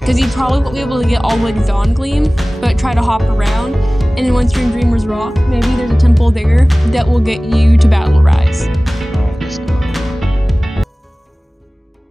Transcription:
Already playing: fm bass A1, analog synth pad C#3 A3 B3, grand piano A3 C#4 B4, impact
0.10 kick
0.22 grand piano A3 C#4 B4, snare, clap
0.49 fm bass A1, grand piano A3 C#4 B4, kick
0.76 grand piano A3 C#4 B4
1.03 fm bass A1, grand piano A3 C#4 B4, kick
1.30 grand piano A3 C#4 G#4, snare, clap
1.57 fm bass F#1, analog synth pad F#3 C#4 A4, grand piano A3 F#4 C#5
1.84 kick
2.11 fm bass F#1, grand piano A3 F#4 C#5
2.26 kick
2.38 grand piano A3 F#4 C#5, snare, clap
2.65 fm bass F#1, grand piano A3 F#4 C#5, kick
2.92 grand piano A3 F#4 C#5, kick
3.19 fm bass F#1, grand piano A3 F#4 C#5
3.46 grand piano A3 F#4 C#5 C#6, snare, clap
3.73 fm bass F#1, grand piano A3 F#4 G#4 F#5
4.00 analog synth pad F3 G#4, grand piano G#3 F4 C#5, kick
4.28 fm bass F1, grand piano G#3 F4 C#5
4.42 kick
4.54 grand piano G#3 F4 C#5, snare, clap
4.82 fm bass F1, grand piano G#3 F4 B4, kick
5.09 grand piano G#3 F4 G#4
5.36 fm bass F1, grand piano G#3 F4 B4, kick
5.63 grand piano G#3 F4 B4, snare, clap
5.90 fm bass D2, analog synth pad D3 A3 F#4, grand piano A3 F#4 D5
6.17 kick
6.44 fm bass D2, grand piano A3 F#4 D5
6.58 kick
6.71 grand piano A3 F#4 D5, snare, clap
6.98 fm bass D2, grand piano A3 F#4 D5, kick
7.25 grand piano A3 F#4 D5
7.51 fm bass D2, grand piano A3 F#4 D5
7.79 grand piano A3 F#4 D5
8.06 fm bass D2, grand piano A3 F#4 B4
8.33 grand piano B3 A4 C#5, analog synth pad B3 C#4, muted clean electric guitar stroke, kick
8.47 clean electric guitar E3 B3 C#4 A4
8.59 fm bass A1, clean electric guitar E3 B3 C#4 A4, grand piano B3 A4 B4
8.74 muted clean electric guitar stroke, kick
8.87 grand piano B3 A4 C#5, muted clean electric guitar stroke, snare, clap
9.01 clean electric guitar E3 B3 C#4 A4
9.14 fm bass A1, grand piano B3 A4 C#5, muted clean electric guitar stroke, kick
9.28 muted clean electric guitar stroke
9.41 clean electric guitar E3 B3 C#4 A4, grand piano B3 A4 C#5
9.55 muted clean electric guitar stroke
9.68 fm bass A1, grand piano B3 A4 B4, muted clean electric guitar stroke, kick
9.82 clean electric guitar E3 B3 C#4 A4
9.95 grand piano B3 A4 C#5, snare, clap
10.09 muted clean electric guitar stroke
10.22 fm bass F#1, analog synth pad F#3 A4, clean electric guitar A3 C#4 F#4 A4, grand piano A3 F#4 C#5
10.36 muted clean electric guitar stroke
10.49 muted clean electric guitar stroke, kick
10.63 clean electric guitar A3 C#4 F#4 A4
10.76 fm bass F#1, clean electric guitar A3 C#4 F#4 A4, grand piano A3 F#4 C#5

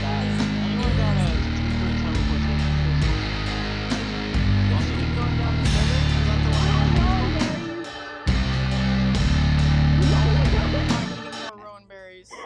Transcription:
Already playing: picked electric bass G#1, distorted electric guitar G#2 D#3 G#3, tonewheel organ G#3 D#4 A#4
0.38 snare, crash
0.83 picked electric bass G1, distorted electric guitar G2 D3 G3, tonewheel organ D4 A4 D5, kick, crash
1.27 picked electric bass D#1, distorted electric guitar D#2 A#2 D#3, tonewheel organ D#4 A#4 F5, kick, crash
1.70 crash
2.15 picked electric bass D1, distorted electric guitar D2 A2 D3, tonewheel organ D4 A4 D5, kick, crash
2.59 crash
3.01 picked electric bass G#1, distorted electric guitar G#2 D#3 G#3, tonewheel organ G#3 D#4, kick, crash
3.06 tonewheel organ A#4
3.46 crash
3.90 snare, crash
4.34 picked electric bass G1, distorted electric guitar G2 D3 G3, tonewheel organ D4 A4 D5, kick, crash
4.77 picked electric bass D#1, distorted electric guitar D#2 A#2 D#3, tonewheel organ D#4 A#4 F5, snare
5.00 high tom
5.22 mid tom
5.43 floor tom
5.65 picked electric bass D1, distorted electric guitar D2 A2 D3, tonewheel organ D4 A4 D5, kick, crash
6.09 crash
6.53 crash
6.96 picked electric bass D#1, distorted electric guitar D#2 A#2 D#3, kick, crash
7.39 snare, crash
7.84 crash
8.27 picked electric bass C2, distorted electric guitar C3 G3 C4, tonewheel organ C4 G4, kick, crash
8.51 snare
8.71 crash
9.15 picked electric bass D1, distorted electric guitar D2 A2 D3, tonewheel organ D4 A4 D5, kick, crash
9.59 crash
10.02 crash
10.45 picked electric bass D#1, distorted electric guitar D#2 A#2 D#3, kick, crash
10.89 snare, crash
11.32 crash

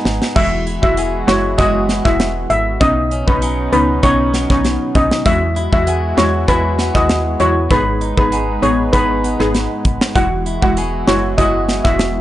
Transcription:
Already playing: clean electric guitar G#2 B3 D#4 G#4, analog synth pad G#3 D#4 B4
0.05 fm bass G#1, snare
0.22 snare
0.36 fm bass E1, clean electric guitar E3, synth pluck G#3 E4 F#4, analog synth pad G#3 E4 F#4, steel pan E5, kick, crash
0.67 clean electric guitar E4, closed hi-hat
0.82 fm bass E1, synth pluck G#3 E4 F#4, steel pan E5, kick
0.97 clean electric guitar B3 E4 G#4, closed hi-hat
1.27 fm bass F#1, synth pluck G#3 E4 F#4, steel pan C#5, cross-stick, snare, closed hi-hat
1.58 fm bass F#1, synth pluck G#3 E4 F#4, clean electric guitar B3 E4 G#4, steel pan D#5, kick, closed hi-hat
1.89 clean electric guitar B3, snare, closed hi-hat
2.05 fm bass E1, synth pluck G#3 E4 F#4, steel pan E5, kick, cross-stick
2.20 cross-stick, snare, closed hi-hat
2.50 fm bass G#1, steel pan E5, closed hi-hat
2.80 fm bass B1, clean electric guitar B2, synth pluck B3 C#4 D#4, analog synth pad B3 C#4 D#4, steel pan D#5, kick, closed hi-hat
3.11 clean electric guitar C#4, closed hi-hat
3.27 fm bass B1, synth pluck B3 C#4 D#4, steel pan B4, kick
3.42 clean electric guitar F#3 C#4 D#4, closed hi-hat
3.72 fm bass C#2, synth pluck B3 C#4 D#4, steel pan B4, closed hi-hat
4.03 fm bass B1, clean electric guitar F#3 C#4 D#4, synth pluck B3 C#4 D#4, steel pan C#5, kick, closed hi-hat
4.34 clean electric guitar F#3, snare, closed hi-hat
4.50 fm bass B1, synth pluck B3 C#4 D#4, steel pan C#5, kick, cross-stick
4.65 snare, closed hi-hat
4.95 fm bass B1, synth pluck B3 C#4 D#4, steel pan D#5, kick, closed hi-hat
5.11 cross-stick, snare
5.26 fm bass E2, synth pluck G#3 E4 F#4, analog synth pad G#3 E4 F#4, steel pan E5, kick, closed hi-hat
5.56 clean electric guitar E4, closed hi-hat
5.72 fm bass E2, synth pluck G#3 E4 F#4, steel pan E5, kick
5.87 clean electric guitar B3 E4 G#4, closed hi-hat
6.17 fm bass E2, synth pluck G#3 E4 F#4, steel pan C#5, cross-stick, snare, closed hi-hat
6.48 fm bass E2, synth pluck G#3 E4 F#4, clean electric guitar B3 E4 G#4, steel pan B4, kick, closed hi-hat
6.79 clean electric guitar B3, snare, closed hi-hat
6.95 fm bass D#2, synth pluck G#3 E4 F#4, steel pan D#5, kick, cross-stick
7.09 cross-stick, snare, closed hi-hat
7.40 fm bass E2, synth pluck G#3 E4 F#4, steel pan C#5, closed hi-hat
7.71 fm bass G#1, clean electric guitar G#2, synth pluck B3 D#4 G#4, analog synth pad D#4 B4, steel pan B4, kick, closed hi-hat
8.01 clean electric guitar D#4, closed hi-hat
8.17 fm bass G#1, synth pluck B3 D#4 G#4, steel pan B4, kick
8.32 clean electric guitar B3 D#4 G#4, closed hi-hat
8.62 fm bass A1, synth pluck B3 D#4 G#4, steel pan C#5, closed hi-hat
8.93 fm bass G#1, synth pluck B3 D#4 G#4, clean electric guitar B3 D#4 G#4, steel pan B4, kick, closed hi-hat
9.24 clean electric guitar B3, closed hi-hat
9.40 fm bass G#1, synth pluck B3 D#4 G#4, cross-stick
9.54 snare, closed hi-hat
9.85 fm bass G#1, kick, closed hi-hat
10.01 cross-stick, snare
10.15 fm bass E1, clean electric guitar E3, synth pluck G#3 E4 F#4, analog synth pad E4 F#4, steel pan F#5, kick, closed hi-hat
10.46 clean electric guitar E4, closed hi-hat
10.62 fm bass E1, synth pluck G#3 E4 F#4, steel pan F#5, kick
10.77 clean electric guitar B3 E4 G#4, closed hi-hat
11.07 fm bass F#1, synth pluck G#3 E4 F#4, steel pan C#5, cross-stick, snare, closed hi-hat
11.38 fm bass F#1, synth pluck G#3 E4 F#4, clean electric guitar B3 E4 G#4, steel pan D#5, kick, closed hi-hat
11.69 clean electric guitar B3, snare, closed hi-hat
11.84 fm bass E1, synth pluck G#3 E4 F#4, steel pan E5, kick, cross-stick
11.99 cross-stick, snare, closed hi-hat

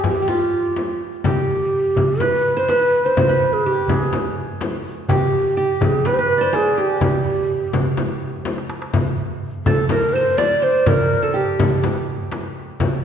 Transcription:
Already playing: qanun G4
0.04 ney G4, frame drum
0.22 qanun G4
0.28 qanun F4, ney F4, frame drum
0.76 frame drum
1.24 ney G4, qanun G4, frame drum, darbuka dum
1.49 darbuka ka
1.61 darbuka ka
1.73 darbuka ka
1.85 darbuka ka
1.96 darbuka dum, frame drum
2.20 ney B4, qanun B4, darbuka tek, frame drum
2.46 darbuka ka
2.57 qanun C5, ney C5
2.69 ney B4, qanun B4, darbuka tek, frame drum
2.81 darbuka ka
3.05 ney C5, qanun C5
3.17 frame drum, darbuka dum
3.29 qanun B4
3.42 darbuka ka
3.53 ney G#4, darbuka ka
3.65 ney G4, qanun G4, darbuka ka
3.77 darbuka ka
3.88 qanun G#4, darbuka dum, frame drum
4.01 darbuka ka
4.13 darbuka tek, frame drum
4.37 darbuka ka
4.61 darbuka tek, frame drum
4.73 darbuka ka
5.09 qanun G4, ney G4, darbuka dum, frame drum
5.33 darbuka ka
5.46 darbuka ka
5.57 qanun G4, darbuka ka
5.70 darbuka ka
5.81 ney G#4, darbuka dum, frame drum
5.93 darbuka ka
6.05 qanun B4, ney B4, darbuka tek, frame drum
6.14 ney C5
6.19 qanun B4, ney B4
6.30 darbuka ka
6.38 qanun C5 D5
6.42 ney C5
6.53 qanun G#4, ney G#4, darbuka tek, frame drum
6.66 darbuka ka
6.78 qanun G4, ney G4
7.01 darbuka dum, frame drum
7.50 darbuka ka
7.73 frame drum, darbuka dum
7.97 darbuka tek, frame drum
8.22 darbuka ka
8.45 darbuka tek, frame drum
8.58 darbuka ka
8.70 darbuka tek
8.82 darbuka ka
8.94 frame drum, darbuka dum
9.19 darbuka ka
9.55 darbuka ka
9.66 ney A4, qanun A4, frame drum, darbuka dum
9.89 ney A#4, qanun A#4, darbuka tek, frame drum
10.08 qanun A#4
10.13 ney C5, qanun C5
10.38 ney D5, qanun D5, darbuka tek, frame drum
10.62 qanun C5, ney C5
10.86 qanun A#4, ney A#4, frame drum, darbuka dum
11.11 darbuka ka
11.23 qanun A4, ney A4
11.34 qanun G4, ney G4
11.47 darbuka ka
11.60 frame drum, darbuka dum
11.84 darbuka tek, frame drum
12.32 darbuka tek, frame drum
12.80 darbuka dum, frame drum

